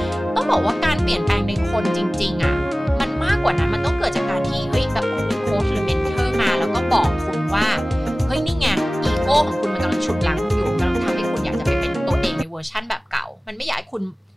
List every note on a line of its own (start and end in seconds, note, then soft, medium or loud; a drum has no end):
0.00 0.26 F2 medium
0.00 2.40 F3 medium
0.00 0.75 G#3 medium
0.00 2.40 C4 medium
0.00 0.76 D#4 medium
0.00 2.40 D#4 medium
0.00 0.76 F4 medium
0.00 4.70 G#4 medium
0.00 0.76 C5 medium
0.12 closed hi-hat medium
0.41 1.01 D#4 medium
0.41 closed hi-hat medium
0.56 0.66 F2 medium
0.70 snare loud
0.70 closed hi-hat medium
0.85 0.95 F2 medium
0.99 1.20 F3 medium
0.99 1.17 F4 medium
0.99 kick medium
0.99 closed hi-hat medium
1.16 1.28 G#4 medium
1.27 1.49 G#2 medium
1.27 1.41 G#4 medium
1.27 kick medium
1.27 closed hi-hat medium
1.56 1.78 F2 medium
1.56 2.11 F4 medium
1.56 kick medium
1.56 closed hi-hat medium
1.84 2.26 G#3 medium
1.84 2.26 D#4 medium
1.84 2.26 F4 medium
1.84 2.26 C5 medium
1.84 snare medium
1.84 closed hi-hat medium
2.14 2.36 D2 medium
2.14 closed hi-hat medium
2.42 2.64 C#2 loud
2.42 4.71 C#3 medium
2.42 3.25 C#3 medium
2.42 3.23 G#3 medium
2.42 4.71 C#4 medium
2.42 3.23 C#4 medium
2.42 4.71 F4 medium
2.42 3.23 F4 medium
2.42 2.74 F4 loud
2.42 3.23 C#5 medium
2.42 kick medium
2.42 closed hi-hat loud
2.71 2.90 D#4 medium
2.71 closed hi-hat medium
2.87 2.97 C#2 medium
2.87 3.03 C#4 medium
2.87 kick medium
3.00 3.30 D#4 medium
3.00 snare loud
3.00 closed hi-hat medium
3.16 3.26 C#2 medium
3.29 3.51 C#3 medium
3.29 4.41 F4 medium
3.29 kick medium
3.29 closed hi-hat medium
3.58 3.87 G#2 medium
3.58 kick medium
3.58 closed hi-hat medium
3.87 4.08 C#2 medium
3.87 kick medium
3.87 closed hi-hat medium
4.15 4.57 G#3 medium
4.15 4.57 C#4 medium
4.15 4.57 F4 medium
4.15 4.57 C#5 medium
4.15 snare medium
4.15 closed hi-hat medium
4.44 4.66 A1 medium
4.44 closed hi-hat medium
4.73 4.95 G#1 medium
4.73 5.56 G#2 medium
4.73 5.54 G#3 medium
4.73 7.02 G#3 medium
4.73 4.85 G#3 medium
4.73 5.54 C4 medium
4.73 7.02 C4 medium
4.73 11.61 D#4 medium
4.73 5.54 D#4 medium
4.73 5.54 C5 medium
4.73 kick loud
4.73 closed hi-hat medium
4.73 shaker medium
4.89 shaker soft
5.02 5.33 A#4 medium
5.02 muted clean electric guitar stroke soft
5.02 closed hi-hat medium
5.18 5.28 G#1 medium
5.18 5.28 C4 medium
5.18 shaker soft
5.31 5.62 G#4 medium
5.31 snare loud
5.31 closed hi-hat medium
5.31 shaker medium
5.47 5.57 G#1 medium
5.47 5.57 A#3 medium
5.47 shaker soft
5.60 5.82 G#2 medium
5.60 6.77 G4 medium
5.60 muted clean electric guitar stroke soft
5.60 kick medium
5.60 closed hi-hat medium
5.75 5.86 G#3 medium
5.75 shaker soft
5.89 6.10 D#2 medium
5.89 kick medium
5.89 closed hi-hat medium
5.89 shaker medium
6.05 6.15 C4 medium
6.05 shaker soft
6.17 6.39 G#1 medium
6.17 muted clean electric guitar stroke soft
6.17 kick medium
6.17 closed hi-hat medium
6.17 shaker soft
6.33 6.44 A#3 medium
6.33 shaker soft
6.46 6.87 G#3 medium
6.46 6.87 C4 medium
6.46 6.88 D#4 medium
6.46 6.88 C5 medium
6.46 snare medium
6.46 closed hi-hat medium
6.46 shaker medium
6.62 6.72 G#3 medium
6.62 shaker soft
6.75 6.97 E2 medium
6.75 7.06 F4 medium
6.75 muted clean electric guitar stroke soft
6.75 closed hi-hat medium
6.75 shaker soft
6.91 7.01 A#3 medium
6.91 shaker soft
7.04 7.26 D#2 medium
7.04 9.04 D#3 medium
7.04 7.87 D#3 medium
7.04 7.16 G#3 medium
7.04 7.84 A#3 medium
7.04 7.85 D#4 medium
7.04 7.64 D#4 medium
7.04 9.04 F4 medium
7.04 7.85 F4 medium
7.04 9.04 A#4 medium
7.04 7.85 D#5 medium
7.04 kick loud
7.04 closed hi-hat medium
7.04 shaker medium
7.19 shaker soft
7.33 7.45 A#3 medium
7.33 closed hi-hat medium
7.48 7.59 D#2 medium
7.48 muted clean electric guitar stroke soft
7.48 shaker soft
7.62 8.49 C4 medium
7.62 snare loud
7.62 closed hi-hat medium
7.62 shaker medium
7.77 7.87 D#2 medium
7.77 7.88 C4 medium
7.77 shaker soft
7.91 8.12 D#3 medium
7.91 muted clean electric guitar stroke soft
7.91 kick medium
7.91 closed hi-hat medium
8.06 8.16 A#3 medium
8.06 shaker soft
8.19 8.41 A#2 medium
8.19 kick medium
8.19 closed hi-hat medium
8.19 shaker medium
8.35 8.45 D#4 medium
8.35 shaker soft
8.48 8.70 D#2 medium
8.48 muted clean electric guitar stroke soft
8.48 kick medium
8.48 closed hi-hat medium
8.48 shaker soft
8.64 8.74 C4 medium
8.64 shaker soft
8.76 9.06 A#3 medium
8.76 9.04 D#4 medium
8.76 9.04 F4 medium
8.76 9.06 G4 medium
8.76 muted clean electric guitar stroke soft
8.76 snare loud
8.76 closed hi-hat medium
8.76 shaker medium
8.93 shaker soft
9.05 9.49 F2 medium
9.05 11.63 F3 medium
9.05 9.98 G#3 medium
9.05 9.18 A#3 medium
9.05 11.63 C4 medium
9.05 9.98 D#4 medium
9.05 9.99 F4 medium
9.05 12.43 G#4 medium
9.05 9.99 C5 loud
9.05 kick loud
9.05 closed hi-hat medium
9.05 shaker medium
9.21 9.32 G#3 medium
9.21 shaker soft
9.34 9.47 G#3 medium
9.34 closed hi-hat loud
9.34 shaker medium
9.51 shaker soft
9.63 10.19 D#4 medium
9.63 muted clean electric guitar stroke soft
9.63 closed hi-hat medium
9.79 9.89 F2 medium
9.79 9.90 C4 medium
9.79 shaker soft
9.92 snare loud
9.92 closed hi-hat medium
9.92 shaker medium
10.08 10.18 F2 medium
10.08 10.18 A#3 medium
10.08 shaker soft
10.21 10.43 F3 medium
10.21 10.40 F4 medium
10.21 muted clean electric guitar stroke soft
10.21 kick medium
10.21 closed hi-hat medium
10.37 10.47 G#3 medium
10.37 10.50 G#4 medium
10.37 shaker soft
10.50 10.72 G#2 medium
10.50 10.81 G#4 loud
10.50 kick medium
10.50 closed hi-hat medium
10.50 shaker medium
10.66 10.76 C4 medium
10.66 shaker soft
10.79 11.01 F2 medium
10.79 11.37 F4 medium
10.79 muted clean electric guitar stroke soft
10.79 kick medium
10.79 closed hi-hat medium
10.79 shaker soft
10.95 11.05 A#3 medium
10.95 shaker soft
11.08 11.49 G#3 medium
11.08 11.49 D#4 medium
11.08 11.49 F4 medium
11.08 11.50 C5 medium
11.08 snare medium
11.08 closed hi-hat medium
11.08 shaker medium
11.24 11.34 G#3 medium
11.24 shaker soft
11.37 11.59 D2 medium
11.37 muted clean electric guitar stroke soft
11.37 closed hi-hat medium
11.37 shaker medium
11.52 11.63 A#3 medium
11.52 shaker soft
11.64 11.88 C#2 medium
11.64 12.43 C#3 medium
11.64 12.43 G#3 medium
11.64 11.78 G#3 medium
11.64 12.43 C#4 medium
11.64 12.43 F4 medium
11.64 11.93 F4 loud
11.64 12.43 C#5 medium
11.64 kick loud
11.64 closed hi-hat medium
11.64 shaker medium
11.81 shaker soft
11.94 12.07 A#3 medium
11.94 12.13 C#4 medium
11.94 closed hi-hat medium
12.11 12.20 C#2 medium
12.11 12.27 F4 medium
12.11 muted clean electric guitar stroke soft
12.11 kick medium
12.11 shaker soft
12.23 12.43 D#4 medium
12.23 snare loud
12.23 closed hi-hat medium
12.23 shaker medium
12.39 12.43 C#2 medium
12.39 12.43 C4 medium
12.39 shaker soft